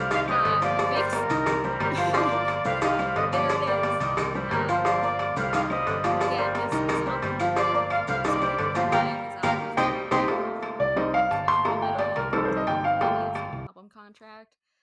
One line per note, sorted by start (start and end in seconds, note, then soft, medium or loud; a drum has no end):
0.00 0.41 C2 medium
0.00 0.11 F5 loud
0.11 0.28 C3 medium
0.11 0.25 D#3 medium
0.11 0.25 D#4 medium
0.11 0.25 D#5 medium
0.11 0.19 F5 loud
0.11 cowbell loud
0.11 high conga soft
0.11 maracas medium
0.28 0.56 G3 medium
0.28 0.56 G4 medium
0.28 0.56 C5 medium
0.28 0.60 D#5 loud
0.28 0.60 D#6 medium
0.28 claves medium
0.28 maracas soft
0.44 1.24 G1 loud
0.44 0.53 D3 medium
0.44 cowbell medium
0.44 high conga soft
0.44 maracas soft
0.61 0.79 C3 medium
0.61 0.90 F3 medium
0.61 0.90 F4 medium
0.61 0.94 D5 loud
0.61 0.90 F5 medium
0.61 0.94 D6 medium
0.61 cowbell medium
0.61 high conga medium
0.61 maracas medium
0.79 cowbell loud
0.79 high conga soft
0.79 claves medium
0.79 maracas medium
0.95 1.23 G3 medium
0.95 1.24 A#3 medium
0.95 1.24 A#4 medium
0.95 1.12 C5 loud
0.95 1.24 D5 medium
0.95 1.12 C6 medium
0.95 high conga soft
0.95 maracas soft
1.13 1.77 A#4 loud
1.13 1.77 A#5 medium
1.13 cowbell medium
1.13 high conga loud
1.13 maracas soft
1.29 1.77 C2 loud
1.29 1.58 D#3 medium
1.29 1.58 D#4 medium
1.29 1.58 D#5 medium
1.29 cowbell medium
1.29 high conga soft
1.29 maracas medium
1.46 1.64 D#3 medium
1.46 cowbell loud
1.46 high conga soft
1.46 low conga medium
1.46 claves medium
1.46 maracas loud
1.63 1.92 G3 medium
1.63 1.92 G4 medium
1.63 1.92 C5 medium
1.63 high conga soft
1.63 maracas soft
1.80 2.59 G1 loud
1.80 1.98 G3 medium
1.80 1.89 A#4 medium
1.80 1.89 A#5 medium
1.80 cowbell medium
1.80 high conga medium
1.80 maracas soft
1.97 2.11 F3 medium
1.97 2.11 F4 medium
1.97 2.05 C5 medium
1.97 2.12 F5 medium
1.97 2.06 C6 medium
1.97 high conga soft
1.97 claves medium
1.97 maracas medium
2.14 2.42 F3 loud
2.14 2.28 F3 medium
2.14 2.29 F4 medium
2.14 2.62 D5 loud
2.14 2.29 F5 medium
2.14 2.62 D6 medium
2.14 cowbell loud
2.14 high conga soft
2.14 maracas medium
2.31 2.59 A#3 medium
2.31 2.59 A#4 medium
2.31 2.60 D5 medium
2.31 maracas soft
2.48 cowbell medium
2.48 high conga medium
2.48 claves medium
2.48 maracas soft
2.64 3.13 C2 loud
2.64 2.74 D3 medium
2.64 2.79 G3 medium
2.64 2.79 G4 medium
2.64 2.79 C5 medium
2.64 2.81 F5 loud
2.64 maracas medium
2.82 3.00 C3 medium
2.82 2.96 D#3 medium
2.82 2.96 D#4 medium
2.82 2.96 D#5 medium
2.82 3.14 F5 loud
2.82 cowbell loud
2.82 high conga soft
2.82 maracas medium
2.99 3.27 G3 medium
2.99 3.27 G4 medium
2.99 3.27 C5 medium
2.99 claves medium
2.99 maracas soft
3.15 3.95 G1 medium
3.15 3.25 D3 medium
3.15 3.24 D#5 loud
3.15 3.24 D#6 medium
3.15 cowbell medium
3.15 high conga soft
3.15 maracas soft
3.32 3.50 C3 medium
3.32 3.61 F3 medium
3.32 3.61 F4 medium
3.32 3.65 D5 loud
3.32 3.61 F5 medium
3.32 3.65 D6 medium
3.32 cowbell medium
3.32 high conga medium
3.32 maracas medium
3.49 cowbell loud
3.49 claves medium
3.49 maracas medium
3.67 3.94 G3 medium
3.67 3.95 A#3 medium
3.67 3.95 A#4 medium
3.67 4.21 D5 loud
3.67 3.95 D5 medium
3.67 4.21 D6 medium
3.67 high conga soft
3.67 maracas soft
3.83 cowbell medium
3.83 high conga loud
3.83 maracas soft
4.00 4.48 C2 medium
4.00 4.29 D#3 medium
4.00 4.29 D#4 medium
4.00 4.29 D#5 medium
4.00 cowbell medium
4.00 high conga soft
4.00 maracas medium
4.17 4.35 D#3 medium
4.17 cowbell loud
4.17 high conga soft
4.17 low conga medium
4.17 claves medium
4.17 maracas medium
4.35 4.63 G3 medium
4.35 4.63 G4 medium
4.35 4.63 C5 medium
4.35 maracas soft
4.51 5.30 G1 medium
4.51 4.69 G3 medium
4.51 4.68 A#4 medium
4.51 4.68 A#5 medium
4.51 cowbell medium
4.51 high conga medium
4.51 maracas soft
4.68 4.82 F3 medium
4.68 4.82 F4 loud
4.68 4.77 C5 medium
4.68 4.83 F5 medium
4.68 4.77 C6 medium
4.68 high conga soft
4.68 claves medium
4.68 maracas medium
4.85 5.13 F3 medium
4.85 5.00 F3 medium
4.85 5.00 F4 medium
4.85 5.33 D5 loud
4.85 5.00 F5 medium
4.85 5.33 D6 medium
4.85 cowbell loud
4.85 high conga soft
4.85 maracas medium
5.02 5.30 A#3 medium
5.02 5.30 A#4 medium
5.02 5.30 D5 medium
5.02 high conga soft
5.02 maracas soft
5.19 cowbell medium
5.19 high conga medium
5.19 claves medium
5.19 maracas soft
5.36 5.84 C2 loud
5.36 5.45 D3 medium
5.36 5.50 G3 medium
5.36 5.50 G4 medium
5.36 5.51 C5 medium
5.36 5.53 F5 medium
5.36 high conga soft
5.36 maracas medium
5.53 5.71 C3 medium
5.53 5.67 D#3 medium
5.53 5.68 D#4 medium
5.53 5.68 D#5 medium
5.53 5.62 F5 loud
5.53 cowbell loud
5.53 high conga soft
5.53 maracas loud
5.70 5.98 G3 medium
5.70 5.98 G4 medium
5.70 5.98 C5 medium
5.70 6.02 D#5 loud
5.70 6.03 D#6 medium
5.70 claves medium
5.70 maracas soft
5.87 6.66 G1 medium
5.87 5.96 D3 medium
5.87 cowbell medium
5.87 high conga soft
5.87 maracas soft
6.03 6.21 C3 medium
6.03 6.32 F3 loud
6.03 6.32 F4 medium
6.03 6.38 D5 loud
6.03 6.32 F5 medium
6.03 6.38 D6 medium
6.03 cowbell medium
6.03 high conga medium
6.03 maracas medium
6.20 cowbell loud
6.20 claves medium
6.20 maracas medium
6.38 6.65 G3 medium
6.38 6.66 A#3 medium
6.38 6.66 A#4 medium
6.38 6.54 C5 medium
6.38 6.66 D5 medium
6.38 6.54 C6 medium
6.38 maracas soft
6.55 7.19 A#4 medium
6.55 7.19 A#5 medium
6.55 cowbell medium
6.55 high conga loud
6.55 maracas soft
6.71 7.19 C2 loud
6.71 7.00 D#3 medium
6.71 7.00 D#4 medium
6.71 7.00 D#5 medium
6.71 cowbell medium
6.71 high conga soft
6.71 maracas medium
6.88 7.06 D#3 medium
6.88 cowbell loud
6.88 high conga soft
6.88 low conga medium
6.88 claves medium
6.88 maracas medium
7.06 7.34 G3 medium
7.06 7.34 G4 medium
7.06 7.34 C5 medium
7.06 high conga soft
7.06 maracas soft
7.22 8.02 G1 loud
7.22 7.40 G3 medium
7.22 cowbell medium
7.22 high conga medium
7.22 maracas soft
7.40 7.54 F3 medium
7.40 7.54 F4 medium
7.40 7.54 F5 medium
7.40 high conga soft
7.40 claves medium
7.40 maracas medium
7.56 7.84 F3 loud
7.56 7.71 F3 medium
7.56 7.71 F4 medium
7.56 7.73 D5 loud
7.56 7.71 F5 medium
7.56 7.73 D6 medium
7.56 cowbell loud
7.56 high conga soft
7.56 maracas medium
7.74 8.02 A#3 medium
7.74 8.02 A#4 medium
7.74 7.81 D5 medium
7.74 8.02 D5 medium
7.74 7.81 D6 medium
7.74 high conga soft
7.74 maracas soft
7.90 7.99 F5 loud
7.90 cowbell medium
7.90 high conga medium
7.90 claves medium
7.90 maracas soft
8.07 8.55 C2 medium
8.07 8.16 D3 medium
8.07 8.22 G3 medium
8.07 8.22 G4 medium
8.07 8.22 C5 medium
8.07 8.16 F5 loud
8.07 high conga soft
8.07 maracas medium
8.24 8.43 C3 medium
8.24 8.39 D#3 medium
8.24 8.39 D#4 medium
8.24 8.73 D5 loud
8.24 8.39 D#5 medium
8.24 8.73 D6 medium
8.24 cowbell loud
8.24 high conga soft
8.24 maracas medium
8.41 8.70 G3 medium
8.41 8.70 G4 medium
8.41 8.70 C5 medium
8.41 claves medium
8.41 maracas soft
8.58 8.90 G1 loud
8.58 8.67 D3 medium
8.58 cowbell medium
8.58 high conga soft
8.58 maracas soft
8.75 8.93 C3 medium
8.75 8.90 F3 medium
8.75 8.90 F4 medium
8.75 8.92 C5 medium
8.75 8.90 F5 medium
8.75 8.92 C6 medium
8.75 cowbell medium
8.75 high conga medium
8.75 maracas medium
8.92 9.05 G1 loud
8.92 9.03 F4 loud
8.92 9.03 G4 loud
8.92 9.03 A#4 loud
8.92 9.01 F5 loud
8.92 9.01 G5 loud
8.92 9.00 A#5 loud
8.92 cowbell loud
8.92 high conga loud
8.92 claves loud
8.92 maracas medium
9.09 9.37 G3 medium
9.43 9.56 G1 loud
9.43 9.54 F4 loud
9.43 9.54 G4 loud
9.43 9.54 A#4 medium
9.43 9.52 F5 loud
9.43 9.52 G5 medium
9.43 9.52 A#5 loud
9.43 cowbell loud
9.43 high conga loud
9.43 claves loud
9.43 maracas loud
9.60 9.78 D#3 medium
9.77 9.90 C2 medium
9.77 9.88 C4 loud
9.77 9.88 D#4 loud
9.77 9.88 G4 loud
9.77 9.86 D#5 loud
9.77 9.86 G5 loud
9.77 9.85 C6 medium
9.77 cowbell loud
9.77 high conga loud
9.77 claves loud
9.77 maracas loud
9.95 10.12 G3 medium
10.11 10.24 C2 loud
10.11 10.22 C4 loud
10.11 10.22 D#4 loud
10.11 10.22 G4 loud
10.11 10.20 D#5 loud
10.11 10.20 G5 loud
10.11 10.20 C6 medium
10.11 cowbell loud
10.11 high conga loud
10.11 claves medium
10.11 maracas loud
10.28 10.77 A3 medium
10.28 10.77 A#3 medium
10.28 10.78 F4 medium
10.28 cowbell loud
10.28 high conga soft
10.46 high conga soft
10.63 cowbell medium
10.63 high conga medium
10.63 claves medium
10.80 11.27 C2 loud
10.80 10.96 D5 medium
10.80 high conga soft
10.96 11.19 G3 medium
10.96 11.19 C4 medium
10.96 11.20 D#4 medium
10.96 11.13 D#5 medium
10.96 cowbell loud
11.14 11.30 F5 loud
11.14 claves medium
11.31 12.10 G1 medium
11.31 11.47 A5 medium
11.31 cowbell medium
11.31 high conga soft
11.48 11.65 C6 loud
11.48 cowbell medium
11.48 high conga medium
11.65 11.88 A3 medium
11.65 11.88 A#3 medium
11.65 11.88 F4 medium
11.65 11.82 A#5 medium
11.65 cowbell loud
11.65 claves medium
11.82 11.99 G5 medium
11.82 high conga soft
11.94 11.97 C#5 medium
11.99 12.15 D5 medium
11.99 cowbell medium
11.99 high conga loud
12.15 12.64 C2 medium
12.15 12.33 A#4 medium
12.15 cowbell medium
12.15 high conga soft
12.33 12.98 G3 medium
12.33 12.98 C4 medium
12.33 12.99 D#4 medium
12.33 12.44 A4 medium
12.33 cowbell loud
12.33 high conga soft
12.33 low conga medium
12.33 claves medium
12.45 12.56 C5 medium
12.50 high conga soft
12.50 low conga medium
12.57 12.67 D#5 medium
12.67 13.47 G1 medium
12.67 12.84 G5 medium
12.67 cowbell medium
12.67 high conga medium
12.84 13.01 F5 medium
12.84 high conga soft
12.84 claves medium
13.01 13.24 A3 medium
13.01 13.25 A#3 medium
13.01 13.25 F4 medium
13.01 13.34 G5 medium
13.01 cowbell loud
13.01 high conga soft
13.18 high conga soft
13.35 cowbell medium
13.35 high conga medium
13.35 claves medium
13.53 13.67 C2 medium
13.53 high conga soft